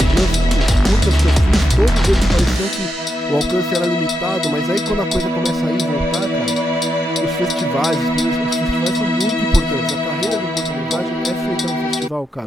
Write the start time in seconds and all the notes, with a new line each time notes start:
Already playing: E1 E3 B3 E4 E5
0.00 kick, closed hi-hat, tambourine
0.08 snare
0.17 snare, closed hi-hat
0.33 closed hi-hat, tambourine
0.41 closed hi-hat
0.51 snare, closed hi-hat
0.60 snare
0.68 G1, kick, snare, closed hi-hat, tambourine
0.77 tambourine
0.85 snare, closed hi-hat
0.94 closed hi-hat
1.02 D2, closed hi-hat, open hi-hat, tambourine
1.11 snare, tambourine
1.19 closed hi-hat
1.27 snare
1.36 D2, kick, closed hi-hat, tambourine
1.53 snare, closed hi-hat
1.62 snare, closed hi-hat
1.70 B1, closed hi-hat, tambourine
1.87 E1, closed hi-hat
1.96 snare, tambourine
2.04 kick, snare, closed hi-hat, tambourine
2.13 snare, closed hi-hat, tambourine
2.22 snare, closed hi-hat
2.30 kick, snare
2.39 B1, snare, closed hi-hat, open hi-hat, tambourine
2.47 snare, tambourine
2.56 E3 B3 E4 E5, crash
2.73 tambourine
3.07 tambourine
3.41 tambourine
3.49 tambourine
3.75 tambourine
3.84 tambourine
4.09 tambourine
4.43 tambourine
4.77 tambourine
4.86 tambourine
5.11 tambourine
5.20 tambourine
5.28 D5
5.45 tambourine
5.80 tambourine
6.14 tambourine
6.22 tambourine
6.48 tambourine
6.56 tambourine
6.82 tambourine
7.16 tambourine
7.50 tambourine
7.59 tambourine
7.84 tambourine
7.93 tambourine
8.01 E5
8.18 tambourine
8.52 tambourine
8.86 tambourine
8.95 tambourine
9.20 tambourine
9.29 tambourine
9.55 tambourine
9.89 tambourine
10.23 tambourine
10.31 tambourine
10.57 tambourine
10.65 tambourine
10.74 G4
10.91 tambourine
11.25 tambourine
11.59 tambourine
11.68 tambourine
11.93 tambourine
12.02 tambourine